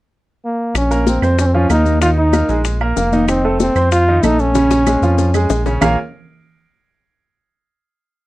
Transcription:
0.45 trombone A#3
0.75 analog synth bass A#1, trombone C#4, high bongo, high conga, claves, maracas
0.91 grand piano A#3 A#4, high bongo, high conga, maracas
1.07 trombone C4, high bongo, high conga, maracas
1.22 analog synth bass F2, grand piano C4 C5, high bongo, high conga, claves, maracas
1.39 trombone C#4, high bongo, high conga, maracas
1.46 trombone C4
1.54 grand piano F3 F4, trombone C#4, high bongo, high conga
1.70 analog synth bass D#2, grand piano A#3 A#4, trombone D#4, high bongo, low bongo, high conga, claves, maracas
1.86 high conga, maracas
2.01 grand piano D#3 D#4, trombone F4, high bongo, high conga, maracas
2.17 trombone D#4, high bongo, high conga
2.33 grand piano A#3 A#4, high bongo, high conga, claves, maracas
2.49 analog synth bass A#1, grand piano G#3 G#4, high bongo, high conga, maracas
2.65 high bongo, high conga, maracas
2.81 grand piano A#3 A#4, high bongo, high conga, claves
2.97 analog synth bass F1, trombone A#3, high bongo, low bongo, high conga, maracas
3.12 grand piano D#3 D#4, high conga, maracas
3.28 trombone C4, high bongo, claves, maracas
3.44 grand piano A3 A4, high bongo, high conga
3.60 trombone C4, high bongo, high conga, maracas
3.75 analog synth bass F2, grand piano C4 C5, high bongo, high conga, claves, maracas
3.92 trombone F4, high bongo, high conga, maracas
4.07 grand piano D#3 D#4, high bongo, high conga
4.23 analog synth bass A#1, grand piano A3 A4, trombone D#4, high bongo, low bongo, high conga, claves, maracas
4.39 trombone C#4, high conga, maracas
4.55 grand piano C#3 C#4, high bongo, high conga, maracas
4.71 high bongo, high conga, maracas
4.87 grand piano G#3 G#4, high bongo, high conga, claves, maracas
5.02 analog synth bass F2, grand piano F3 F4, high conga, maracas
5.18 low bongo, high conga, maracas
5.34 grand piano G#3 G#4, low bongo, high conga, claves, maracas
5.50 analog synth bass A#1, low bongo, high conga, maracas
5.66 grand piano C#3 C#4, low bongo, maracas
5.81 analog synth bass A#1, grand piano A#3 F4 G#4 A#4 C#5 F5, trombone A#3, low bongo, low conga, claves, maracas

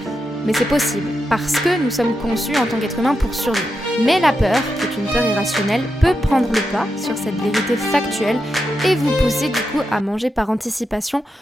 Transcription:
0.05 string machine D3 D4 A4 F5, grand piano A3 D4 F4 A4
0.55 clap
0.80 clap
1.55 clap
2.05 string machine G3 A#4 G5, grand piano A#3 D4 G4 A#4, violin section A#4
2.30 violin section G4
2.55 clap
3.05 violin section G4
3.43 violin section A#4
3.55 clap
3.80 violin section A#4
4.05 string machine C3 C4 D#4, grand piano C4 D#4 G4 C5
4.30 violin section D5
4.55 clap
4.68 violin section D5
4.80 clap
5.05 violin section D#5
5.55 violin section D5, clap
6.05 string machine G3 D4 A#4, grand piano A#3 D4 G4 A#4, violin section G4
6.30 violin section D4
6.55 clap
7.05 violin section D4
7.43 violin section G4
7.55 clap
7.80 violin section G4
8.05 string machine D3 A4 F5, grand piano A3 D4 F4 A4
8.30 violin section A4
8.55 clap
8.68 violin section A4
8.80 clap
9.05 violin section C5
9.55 violin section D5, clap

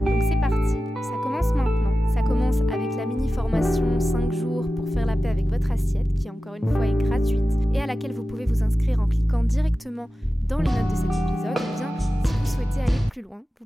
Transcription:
Already playing: reed electric piano A2 A3 D4 G4
0.06 sub bass A1, clean electric guitar G4
0.52 clean electric guitar A4
0.96 clean electric guitar B4
1.40 sub bass A1
1.66 clean electric guitar A4
2.24 reed electric piano A2 A3
2.28 reed electric piano D4 A4
2.73 clean electric guitar G4
3.17 sub bass D#1
3.53 reed electric piano E3 D4
3.61 sub bass E1, reed electric piano F#4
3.65 reed electric piano G4
4.93 sub bass F#1
6.62 reed electric piano A2
6.67 sub bass A1, reed electric piano A3
6.71 reed electric piano D4
6.75 reed electric piano G4
7.13 sub bass A1
8.45 sub bass A1
10.22 sub bass D#1
10.59 reed electric piano E3
10.63 sub bass E1, reed electric piano D4, clean electric guitar F#4, kick, closed hi-hat
10.68 reed electric piano F#5
10.72 reed electric piano G3
11.10 clean electric guitar G4, shaker
11.55 clean electric guitar A4, cross-stick, closed hi-hat
11.98 sub bass F#1, shaker
12.25 clean electric guitar B4, kick
12.45 closed hi-hat
12.87 kick, closed hi-hat, shaker

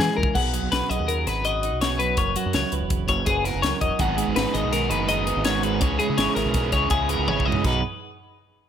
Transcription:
Already playing: overdriven electric guitar E3 G#3 C#4 E4
0.00 clean electric guitar G#4
0.17 fingered electric bass C#2, clean electric guitar A#4
0.23 kick
0.35 fingered electric bass B1, clean electric guitar B2 G#4 F#5, kick, crash
0.54 clean electric guitar F#3, closed hi-hat
0.63 fingered electric bass B1
0.72 fingered electric bass B1, clean electric guitar F#4 B4, snare, closed hi-hat
0.90 fingered electric bass B1, clean electric guitar G#4 D#5, closed hi-hat
0.99 fingered electric bass D#2
1.08 clean electric guitar F#2 A#4, closed hi-hat
1.26 fingered electric bass G#1, clean electric guitar F#4 B4, snare, closed hi-hat
1.45 clean electric guitar F#4 D#5, closed hi-hat
1.63 clean electric guitar D#4, closed hi-hat
1.72 fingered electric bass B1
1.81 clean electric guitar B2 F#4 C#5, snare, closed hi-hat
1.91 clean electric guitar G#4
1.99 clean electric guitar F#3 B4, closed hi-hat
2.17 fingered electric bass F#1, clean electric guitar F#2 A#4 C#5, kick, closed hi-hat
2.36 clean electric guitar F#3 F#4, closed hi-hat
2.46 fingered electric bass F#2
2.53 fingered electric bass C#2, clean electric guitar E4 C#5, snare, closed hi-hat
2.72 fingered electric bass C#2, clean electric guitar B4, closed hi-hat
2.81 fingered electric bass E1
2.89 clean electric guitar C#3, kick, closed hi-hat
3.08 fingered electric bass F#1, clean electric guitar E4 C#5, kick, closed hi-hat
3.26 fingered electric bass F#1, clean electric guitar G#4 B4, kick, closed hi-hat
3.45 clean electric guitar B3 A#4, snare, closed hi-hat
3.54 fingered electric bass F#1, clean electric guitar C#4
3.62 fingered electric bass C#2, clean electric guitar F#2 A#4 C#5, snare, closed hi-hat
3.81 fingered electric bass E1, clean electric guitar F#3 D#5, kick, closed hi-hat
3.99 fingered electric bass G#1, overdriven electric guitar G#2 D#3 G#3 B3 D#4 G#4, clean electric guitar G#2 F#4 F#5, kick, closed hi-hat
4.09 clean electric guitar G#4
4.17 clean electric guitar G#3, overdriven electric guitar G#3 B3 D#4 G#4, closed hi-hat
4.28 fingered electric bass G#1
4.35 fingered electric bass G#1, overdriven electric guitar G#2 D#3 G#3 B3 D#4 G#4, clean electric guitar F#4 B4, snare, closed hi-hat
4.53 fingered electric bass G#1, overdriven electric guitar G#3 B3 D#4 G#4, clean electric guitar G#4 D#5, closed hi-hat
4.64 fingered electric bass B1
4.71 clean electric guitar D#3 A#4, overdriven electric guitar G#3 B3 D#4 G#4, snare, closed hi-hat
4.90 fingered electric bass F#1, overdriven electric guitar G#2 D#3 G#3 B3 D#4 G#4, clean electric guitar F#4 B4, closed hi-hat
5.08 overdriven electric guitar G#3 B3 D#4 G#4, clean electric guitar B4 D#5, closed hi-hat
5.27 overdriven electric guitar G#3 B3 D#4 G#4, clean electric guitar B3, closed hi-hat
5.37 fingered electric bass G#1
5.44 overdriven electric guitar G#2 D#3 G#3 B3 D#4 G#4, clean electric guitar G#2 F#4 C#5, snare, closed hi-hat
5.63 clean electric guitar G#3 B4, overdriven electric guitar G#3 B3 D#4 G#4, closed hi-hat
5.81 fingered electric bass C#2, overdriven electric guitar C#3 G#3 C#4 E4 G#4, clean electric guitar C#3 G#4 C#5, kick, closed hi-hat
5.99 clean electric guitar G#3 G#4, overdriven electric guitar C#4 E4 G#4, closed hi-hat
6.10 fingered electric bass C#3
6.18 fingered electric bass G#1, overdriven electric guitar C#3 G#3 C#4 E4 G#4, clean electric guitar E4 C#5, snare, closed hi-hat
6.35 fingered electric bass G#1, overdriven electric guitar C#4 E4 G#4, clean electric guitar G#4 A#4, snare, closed hi-hat
6.46 fingered electric bass B1
6.54 clean electric guitar G#2, overdriven electric guitar G#3 C#4 E4 G#4, kick, snare, closed hi-hat
6.72 fingered electric bass C#2, overdriven electric guitar C#3 G#3 C#4 E4 G#4, clean electric guitar E4 C#5, kick, closed hi-hat
6.90 fingered electric bass C#2, overdriven electric guitar G#3 C#4 E4 G#4, clean electric guitar G#4, kick, closed hi-hat
7.09 clean electric guitar B3 A#4, overdriven electric guitar C#4 E4 G#4, closed hi-hat
7.19 fingered electric bass C#2
7.27 fingered electric bass G#1, clean electric guitar C#3 G#4 C#5, overdriven electric guitar C#3 G#3 C#4 E4 G#4, high tom
7.40 kick
7.46 fingered electric bass B1, clean electric guitar G#3 D#5, overdriven electric guitar C#4 E4 G#4
7.52 floor tom
7.64 fingered electric bass B1, overdriven electric guitar B2 F#3 B3 D#4, clean electric guitar B2 F#3 D#4 F#4 B4, kick, crash
7.68 clean electric guitar G#4

